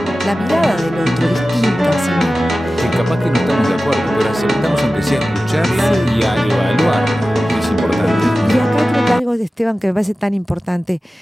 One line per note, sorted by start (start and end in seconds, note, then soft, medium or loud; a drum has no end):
0.00 0.58 F#2 medium
0.06 0.30 C#3 medium
0.06 0.35 F#3 medium
0.06 0.30 C#4 medium
0.06 0.30 C#5 medium
0.06 high bongo soft
0.06 high conga medium
0.06 high timbale medium
0.06 maracas soft
0.20 high bongo medium
0.20 high conga soft
0.20 high timbale medium
0.20 claves medium
0.20 maracas medium
0.35 0.47 E3 medium
0.35 0.47 E4 medium
0.35 0.47 F#4 medium
0.35 high conga soft
0.49 0.61 C#3 medium
0.49 0.61 C#4 medium
0.49 0.62 C#5 medium
0.49 high bongo medium
0.49 high conga loud
0.49 high timbale medium
0.49 maracas medium
0.63 1.03 C#2 loud
0.63 0.87 E3 medium
0.63 0.87 E4 medium
0.63 0.88 F#4 medium
0.63 high bongo soft
0.63 high conga soft
0.63 low conga medium
0.63 high timbale medium
0.63 claves medium
0.63 maracas soft
0.78 high bongo medium
0.78 high conga soft
0.78 low conga medium
0.78 maracas medium
0.92 1.16 E3 medium
0.92 1.16 E4 medium
0.92 1.16 F#4 medium
0.92 high conga soft
1.06 1.73 B1 medium
1.06 high bongo medium
1.06 low bongo medium
1.06 high conga medium
1.06 high timbale medium
1.06 claves medium
1.06 maracas medium
1.21 1.33 D3 medium
1.21 1.33 D4 medium
1.21 1.33 D5 medium
1.21 high bongo soft
1.21 high conga medium
1.21 high timbale medium
1.21 maracas soft
1.35 1.59 D3 medium
1.35 1.59 D4 medium
1.35 1.59 D5 medium
1.35 high bongo medium
1.35 high conga soft
1.35 maracas medium
1.49 high conga soft
1.49 high timbale medium
1.49 maracas medium
1.64 1.76 F#3 medium
1.64 1.76 F#4 medium
1.64 1.76 A4 medium
1.64 high bongo medium
1.64 high conga medium
1.64 high timbale medium
1.64 claves medium
1.64 maracas medium
1.78 2.18 F#2 medium
1.78 2.02 D3 medium
1.78 2.02 D4 medium
1.78 1.96 D4 loud
1.78 2.02 D5 medium
1.78 high bongo soft
1.78 maracas soft
1.92 2.23 C#4 loud
1.92 high bongo medium
1.92 high conga soft
1.92 high timbale medium
1.92 maracas medium
2.07 2.30 F#3 medium
2.07 2.31 F#4 medium
2.07 2.31 A4 medium
2.07 high bongo soft
2.07 high conga soft
2.20 2.87 E2 medium
2.20 2.50 B3 loud
2.20 high bongo medium
2.20 low bongo medium
2.20 high conga medium
2.20 high timbale medium
2.20 claves medium
2.20 maracas medium
2.35 2.59 E3 medium
2.35 2.59 E4 medium
2.35 2.59 E5 medium
2.35 high bongo soft
2.35 high conga medium
2.35 high timbale medium
2.35 maracas soft
2.50 2.57 G#3 loud
2.50 high bongo medium
2.50 high conga soft
2.50 high timbale loud
2.50 claves medium
2.50 maracas medium
2.64 3.17 F#3 medium
2.64 2.76 G#3 medium
2.64 2.76 G#4 medium
2.64 2.76 B4 medium
2.78 2.90 E3 medium
2.78 2.91 E4 medium
2.78 2.91 E5 medium
2.78 high bongo medium
2.78 high conga medium
2.78 high timbale medium
2.78 maracas medium
2.92 3.32 B1 medium
2.92 3.16 G#3 medium
2.92 3.16 G#4 medium
2.92 3.17 B4 medium
2.92 high bongo soft
2.92 high conga soft
2.92 low conga medium
2.92 high timbale medium
2.92 claves medium
2.92 maracas soft
3.06 high bongo medium
3.06 high conga soft
3.06 low conga medium
3.06 maracas medium
3.21 3.45 G#3 medium
3.21 3.45 G#4 medium
3.21 3.45 B4 medium
3.21 high conga soft
3.35 4.02 F#1 medium
3.35 high bongo medium
3.35 low bongo medium
3.35 high conga medium
3.35 high timbale medium
3.35 low timbale medium
3.35 claves medium
3.35 maracas medium
3.49 3.61 C#3 medium
3.49 3.77 A3 medium
3.49 3.62 C#4 medium
3.49 3.62 C#5 medium
3.49 high bongo soft
3.49 high conga medium
3.49 high timbale medium
3.49 maracas soft
3.64 3.87 C#3 medium
3.64 3.88 C#4 medium
3.64 3.88 C#5 medium
3.64 high bongo medium
3.64 high conga soft
3.64 maracas medium
3.78 3.92 C#4 medium
3.78 high conga soft
3.78 high timbale medium
3.78 maracas medium
3.92 4.04 E3 medium
3.92 4.07 C#4 loud
3.92 4.05 E4 medium
3.92 4.05 F#4 medium
3.92 high bongo medium
3.92 high conga loud
3.92 high timbale medium
3.92 claves medium
3.92 maracas medium
4.06 4.46 C#2 loud
4.06 4.30 C#3 medium
4.06 4.38 A3 loud
4.06 4.31 C#4 medium
4.06 4.31 C#5 medium
4.06 high bongo soft
4.06 maracas soft
4.21 high bongo medium
4.21 high conga soft
4.21 high timbale medium
4.21 maracas medium
4.35 4.59 E3 medium
4.35 4.66 G#3 medium
4.35 4.59 E4 medium
4.35 4.59 F#4 medium
4.35 high bongo soft
4.35 high conga soft
4.49 5.16 D2 medium
4.49 high bongo medium
4.49 low bongo medium
4.49 high conga medium
4.49 high timbale loud
4.49 low timbale medium
4.49 claves medium
4.49 maracas medium
4.64 4.87 D3 medium
4.64 4.93 F#3 medium
4.64 4.88 D4 medium
4.64 4.88 D5 medium
4.64 high bongo soft
4.64 high conga medium
4.64 high timbale medium
4.64 maracas soft
4.78 high bongo medium
4.78 high conga soft
4.78 high timbale medium
4.78 claves medium
4.78 maracas medium
4.92 5.05 F#3 medium
4.92 5.05 F#4 medium
4.92 5.05 A4 medium
4.92 high conga soft
5.07 5.19 D3 medium
5.07 5.19 D4 medium
5.07 5.19 D5 medium
5.07 high bongo medium
5.07 high conga medium
5.07 high timbale medium
5.07 maracas medium
5.21 5.61 A1 medium
5.21 5.45 F#3 medium
5.21 5.45 F#4 medium
5.21 5.45 A4 medium
5.21 high bongo soft
5.21 high conga soft
5.21 low conga medium
5.21 high timbale medium
5.21 claves medium
5.21 maracas soft
5.36 high bongo medium
5.36 high conga soft
5.36 maracas medium
5.50 5.74 F#3 medium
5.50 5.74 F#4 medium
5.50 5.74 A4 medium
5.50 high conga soft
5.50 maracas medium
5.64 6.30 E1 medium
5.64 high bongo medium
5.64 low bongo medium
5.64 high conga medium
5.64 high timbale medium
5.64 claves medium
5.64 maracas medium
5.79 5.90 D3 medium
5.79 5.91 D4 medium
5.79 5.91 D5 medium
5.79 high bongo soft
5.79 high conga medium
5.79 high timbale medium
5.79 maracas soft
5.93 6.17 D3 medium
5.93 6.17 D4 medium
5.93 6.17 D5 medium
5.93 high bongo medium
5.93 high conga soft
5.93 maracas medium
6.07 high timbale medium
6.21 6.33 G#3 medium
6.21 6.33 G#4 medium
6.21 6.34 B4 medium
6.21 high bongo medium
6.21 high conga loud
6.21 high timbale medium
6.21 claves medium
6.21 maracas medium
6.36 6.76 B1 loud
6.36 6.60 D3 medium
6.36 6.43 D4 loud
6.36 6.60 D4 medium
6.36 6.60 D5 medium
6.36 high bongo soft
6.36 maracas soft
6.50 6.77 C#4 loud
6.50 high bongo medium
6.50 high conga soft
6.50 high timbale medium
6.50 maracas medium
6.65 6.88 G#3 medium
6.65 6.88 G#4 medium
6.65 6.88 B4 medium
6.65 high bongo soft
6.65 high conga soft
6.78 7.45 A1 medium
6.78 7.05 B3 medium
6.78 high bongo medium
6.78 low bongo medium
6.78 high conga medium
6.78 high timbale medium
6.78 claves medium
6.78 maracas medium
6.93 7.16 C#3 medium
6.93 7.17 C#4 medium
6.93 7.17 C#5 medium
6.93 high bongo soft
6.93 high conga medium
6.93 high timbale medium
6.93 maracas soft
7.07 7.13 B3 medium
7.07 high bongo medium
7.07 high conga medium
7.07 high timbale medium
7.07 claves medium
7.07 maracas medium
7.21 7.33 E3 medium
7.21 7.74 A3 medium
7.21 7.34 E4 medium
7.21 7.34 G#4 medium
7.21 maracas medium
7.35 7.47 C#3 medium
7.35 7.48 C#4 medium
7.35 7.48 C#5 medium
7.35 high bongo medium
7.35 high conga loud
7.35 high timbale medium
7.35 maracas medium
7.49 7.90 E2 medium
7.49 7.73 E3 medium
7.49 7.73 E4 medium
7.49 7.74 G#4 medium
7.49 high bongo soft
7.49 low conga medium
7.49 high timbale medium
7.49 claves medium
7.49 maracas soft
7.64 high bongo medium
7.64 low conga medium
7.64 maracas medium
7.78 8.02 E3 medium
7.78 8.05 C#4 loud
7.78 8.02 E4 medium
7.78 8.03 G#4 medium
7.78 low conga medium
7.78 high timbale loud
7.92 8.59 A1 medium
7.92 high bongo medium
7.92 low bongo medium
7.92 low conga medium
7.92 low timbale medium
7.92 claves medium
7.92 maracas medium
8.07 8.19 B2 medium
8.07 8.19 B3 medium
8.07 8.34 E4 loud
8.07 8.19 B4 medium
8.07 high bongo soft
8.07 low conga medium
8.07 low timbale medium
8.07 maracas soft
8.21 8.45 B2 medium
8.21 8.45 B3 medium
8.21 8.45 B4 medium
8.21 high bongo medium
8.21 high conga soft
8.21 maracas medium
8.36 8.52 D4 medium
8.36 high conga soft
8.36 high timbale medium
8.36 maracas medium
8.49 8.74 B2 medium
8.49 8.74 B3 medium
8.49 8.66 C#4 loud
8.49 8.74 B4 medium
8.49 high bongo medium
8.49 high conga loud
8.49 high timbale medium
8.49 claves medium
8.49 maracas medium
8.64 9.04 A2 medium
8.64 8.93 B3 loud
8.64 high bongo soft
8.64 maracas soft
8.78 8.90 E3 medium
8.78 8.90 E4 medium
8.78 8.91 A4 medium
8.78 high bongo medium
8.78 high conga soft
8.78 high timbale medium
8.78 maracas medium
8.92 9.16 E3 medium
8.92 9.20 B3 loud
8.92 9.16 E4 medium
8.92 9.16 A4 medium
8.92 high bongo soft
8.92 high conga soft
9.07 9.20 F#2 medium
9.07 high bongo medium
9.07 low bongo medium
9.07 high conga medium
9.07 high timbale medium
9.07 low timbale medium
9.07 claves medium
9.07 maracas medium